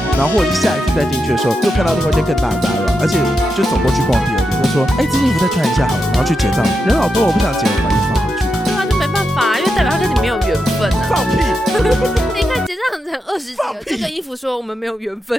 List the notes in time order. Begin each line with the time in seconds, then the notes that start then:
Already playing: A3 C#4 D#4 F#4 F#5
0.13 E2 B3 D#4 F#4 G#4 E5, kick, crash, tambourine
0.38 D#5, kick, closed hi-hat
0.50 F#2, closed hi-hat
0.63 snare, tambourine
0.87 E2 G#5, kick, closed hi-hat, tambourine
1.00 closed hi-hat
1.12 D#2, closed hi-hat, tambourine
1.26 closed hi-hat
1.37 B3 D#4 F#4 G#4, closed hi-hat, tambourine
1.51 closed hi-hat
1.62 F#5, snare, tambourine
1.75 G#2, kick
1.87 E1 D#5, snare, closed hi-hat, tambourine
2.01 F#1, closed hi-hat
2.12 G#1 A#3 D#4 F#4 A#4 F5, kick, closed hi-hat, tambourine
2.18 B3
2.26 closed hi-hat
2.37 kick, closed hi-hat, tambourine
2.51 A#1, closed hi-hat
2.62 snare, tambourine
2.75 closed hi-hat
2.88 G#1, kick, closed hi-hat, tambourine
2.99 closed hi-hat
3.12 C#2 B3 E4 F4 A4, closed hi-hat, tambourine
3.25 snare, closed hi-hat
3.37 B3 E4 F4 A4, kick, closed hi-hat, tambourine
3.50 snare, closed hi-hat
3.63 A5, snare, tambourine
3.75 F2, kick
3.88 F1, kick, snare, closed hi-hat, tambourine
4.00 E1, closed hi-hat
4.13 F#1 B3 E4 G#4 A4 G#5, kick, closed hi-hat, tambourine
4.26 closed hi-hat
4.38 F#5, kick, closed hi-hat, tambourine
4.51 G#1, closed hi-hat
4.64 snare, tambourine
4.88 F#1 B5, kick, closed hi-hat, tambourine
5.01 closed hi-hat
5.13 E1, closed hi-hat, tambourine
5.26 snare, closed hi-hat
5.39 B3 E4 G#4 A4, closed hi-hat, tambourine
5.51 snare, closed hi-hat
5.63 A5, snare, tambourine
5.76 A1, kick
5.89 F#1 F#5, snare, closed hi-hat, tambourine
6.02 G#1, closed hi-hat
6.14 A#1 C#4 F4 G#4 C5 G5, kick, closed hi-hat, tambourine
6.28 closed hi-hat
6.39 A#3 G#4 C#5, kick, closed hi-hat
6.52 C2, closed hi-hat
6.63 A#3 G#4 C#5, snare, tambourine
6.90 A#1, kick, closed hi-hat, tambourine
7.02 closed hi-hat
7.14 A1 C#4 E4 G4 B4, closed hi-hat, tambourine
7.28 snare, closed hi-hat
7.39 C#4 E4 G4 B4, kick, closed hi-hat, tambourine
7.53 closed hi-hat
7.65 G3 E4 C#5 A5, snare, tambourine
7.78 E2, kick, closed hi-hat
7.90 E1, kick, snare, open hi-hat, tambourine
8.02 F#1, closed hi-hat
8.15 G#1 D#4 F#4 G#4 B4 G#5, kick, closed hi-hat, tambourine
8.29 closed hi-hat
8.40 F#5, kick, closed hi-hat, tambourine
8.53 A1, closed hi-hat
8.65 snare, tambourine
8.78 closed hi-hat
8.91 G#1 C#6, kick, closed hi-hat, tambourine
9.03 closed hi-hat
9.16 F#1, closed hi-hat, tambourine
9.29 closed hi-hat
9.40 D#4 F#4 G#4 B4, closed hi-hat, tambourine
9.54 snare, closed hi-hat
9.65 G#5, snare, tambourine
9.78 B1, kick
9.91 F#1, closed hi-hat, tambourine
10.04 E1, closed hi-hat
10.16 F#1 E4 G#4 A4 C#5 F#5, kick, closed hi-hat
10.41 E5, kick, closed hi-hat, tambourine
10.54 G#1, closed hi-hat
10.66 F#1, snare, tambourine
10.78 closed hi-hat
10.91 E1 A5, kick, closed hi-hat, tambourine
11.03 closed hi-hat
11.16 B1 D#4 F#4 A4 C#5, closed hi-hat, tambourine
11.29 snare, closed hi-hat
11.41 D#4 F#4 A4 C#5, kick, closed hi-hat, tambourine
11.55 closed hi-hat
11.66 F#5, snare, tambourine
11.79 A1, kick
11.91 C#2, kick, snare, closed hi-hat, tambourine
12.05 D#2, closed hi-hat
12.16 E2 D#4 F#4 G#4 B4 E5, kick, closed hi-hat, tambourine
12.30 closed hi-hat
12.42 D#5, kick, closed hi-hat, tambourine
12.55 F#2 F#5, closed hi-hat